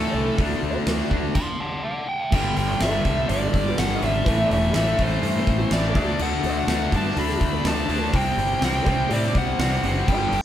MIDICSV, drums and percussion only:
0, 0, Header, 1, 2, 480
1, 0, Start_track
1, 0, Tempo, 484653
1, 381, Time_signature, 4, 2, 24, 8
1, 10312, End_track
2, 0, Start_track
2, 0, Title_t, "Drums"
2, 381, Note_on_c, 9, 36, 109
2, 381, Note_on_c, 9, 46, 54
2, 480, Note_off_c, 9, 36, 0
2, 480, Note_off_c, 9, 46, 0
2, 860, Note_on_c, 9, 38, 111
2, 860, Note_on_c, 9, 46, 52
2, 959, Note_off_c, 9, 38, 0
2, 959, Note_off_c, 9, 46, 0
2, 1101, Note_on_c, 9, 36, 77
2, 1200, Note_off_c, 9, 36, 0
2, 1336, Note_on_c, 9, 49, 97
2, 1340, Note_on_c, 9, 36, 103
2, 1435, Note_off_c, 9, 49, 0
2, 1439, Note_off_c, 9, 36, 0
2, 2300, Note_on_c, 9, 49, 112
2, 2301, Note_on_c, 9, 36, 106
2, 2399, Note_off_c, 9, 49, 0
2, 2400, Note_off_c, 9, 36, 0
2, 2541, Note_on_c, 9, 46, 63
2, 2641, Note_off_c, 9, 46, 0
2, 2779, Note_on_c, 9, 38, 113
2, 2779, Note_on_c, 9, 46, 77
2, 2878, Note_off_c, 9, 38, 0
2, 2878, Note_off_c, 9, 46, 0
2, 3019, Note_on_c, 9, 46, 60
2, 3022, Note_on_c, 9, 36, 77
2, 3118, Note_off_c, 9, 46, 0
2, 3121, Note_off_c, 9, 36, 0
2, 3262, Note_on_c, 9, 46, 83
2, 3361, Note_off_c, 9, 46, 0
2, 3504, Note_on_c, 9, 36, 83
2, 3504, Note_on_c, 9, 46, 65
2, 3603, Note_off_c, 9, 36, 0
2, 3603, Note_off_c, 9, 46, 0
2, 3745, Note_on_c, 9, 38, 109
2, 3745, Note_on_c, 9, 46, 76
2, 3844, Note_off_c, 9, 38, 0
2, 3844, Note_off_c, 9, 46, 0
2, 3985, Note_on_c, 9, 46, 58
2, 4084, Note_off_c, 9, 46, 0
2, 4222, Note_on_c, 9, 36, 102
2, 4222, Note_on_c, 9, 46, 74
2, 4321, Note_off_c, 9, 36, 0
2, 4321, Note_off_c, 9, 46, 0
2, 4468, Note_on_c, 9, 46, 57
2, 4567, Note_off_c, 9, 46, 0
2, 4696, Note_on_c, 9, 38, 110
2, 4696, Note_on_c, 9, 46, 79
2, 4795, Note_off_c, 9, 38, 0
2, 4795, Note_off_c, 9, 46, 0
2, 4939, Note_on_c, 9, 46, 58
2, 4941, Note_on_c, 9, 36, 77
2, 5038, Note_off_c, 9, 46, 0
2, 5040, Note_off_c, 9, 36, 0
2, 5182, Note_on_c, 9, 46, 73
2, 5281, Note_off_c, 9, 46, 0
2, 5419, Note_on_c, 9, 46, 54
2, 5420, Note_on_c, 9, 36, 83
2, 5518, Note_off_c, 9, 46, 0
2, 5519, Note_off_c, 9, 36, 0
2, 5655, Note_on_c, 9, 38, 116
2, 5655, Note_on_c, 9, 46, 73
2, 5755, Note_off_c, 9, 38, 0
2, 5755, Note_off_c, 9, 46, 0
2, 5895, Note_on_c, 9, 36, 109
2, 5895, Note_on_c, 9, 46, 60
2, 5994, Note_off_c, 9, 36, 0
2, 5994, Note_off_c, 9, 46, 0
2, 6133, Note_on_c, 9, 57, 98
2, 6232, Note_off_c, 9, 57, 0
2, 6374, Note_on_c, 9, 46, 58
2, 6473, Note_off_c, 9, 46, 0
2, 6619, Note_on_c, 9, 38, 106
2, 6619, Note_on_c, 9, 46, 77
2, 6718, Note_off_c, 9, 38, 0
2, 6718, Note_off_c, 9, 46, 0
2, 6856, Note_on_c, 9, 46, 60
2, 6857, Note_on_c, 9, 36, 77
2, 6955, Note_off_c, 9, 46, 0
2, 6956, Note_off_c, 9, 36, 0
2, 7099, Note_on_c, 9, 46, 84
2, 7198, Note_off_c, 9, 46, 0
2, 7223, Note_on_c, 9, 38, 32
2, 7322, Note_off_c, 9, 38, 0
2, 7339, Note_on_c, 9, 36, 91
2, 7339, Note_on_c, 9, 46, 61
2, 7438, Note_off_c, 9, 36, 0
2, 7438, Note_off_c, 9, 46, 0
2, 7577, Note_on_c, 9, 38, 105
2, 7577, Note_on_c, 9, 46, 78
2, 7676, Note_off_c, 9, 38, 0
2, 7676, Note_off_c, 9, 46, 0
2, 7818, Note_on_c, 9, 46, 60
2, 7917, Note_off_c, 9, 46, 0
2, 8057, Note_on_c, 9, 36, 106
2, 8058, Note_on_c, 9, 46, 78
2, 8156, Note_off_c, 9, 36, 0
2, 8158, Note_off_c, 9, 46, 0
2, 8304, Note_on_c, 9, 46, 57
2, 8403, Note_off_c, 9, 46, 0
2, 8539, Note_on_c, 9, 38, 107
2, 8539, Note_on_c, 9, 46, 76
2, 8638, Note_off_c, 9, 38, 0
2, 8638, Note_off_c, 9, 46, 0
2, 8778, Note_on_c, 9, 46, 55
2, 8779, Note_on_c, 9, 36, 79
2, 8877, Note_off_c, 9, 46, 0
2, 8879, Note_off_c, 9, 36, 0
2, 9019, Note_on_c, 9, 46, 83
2, 9118, Note_off_c, 9, 46, 0
2, 9142, Note_on_c, 9, 38, 30
2, 9241, Note_off_c, 9, 38, 0
2, 9260, Note_on_c, 9, 46, 56
2, 9261, Note_on_c, 9, 36, 87
2, 9359, Note_off_c, 9, 46, 0
2, 9360, Note_off_c, 9, 36, 0
2, 9504, Note_on_c, 9, 38, 107
2, 9504, Note_on_c, 9, 46, 73
2, 9603, Note_off_c, 9, 38, 0
2, 9603, Note_off_c, 9, 46, 0
2, 9742, Note_on_c, 9, 46, 60
2, 9841, Note_off_c, 9, 46, 0
2, 9984, Note_on_c, 9, 36, 98
2, 9985, Note_on_c, 9, 57, 94
2, 10083, Note_off_c, 9, 36, 0
2, 10084, Note_off_c, 9, 57, 0
2, 10226, Note_on_c, 9, 46, 60
2, 10312, Note_off_c, 9, 46, 0
2, 10312, End_track
0, 0, End_of_file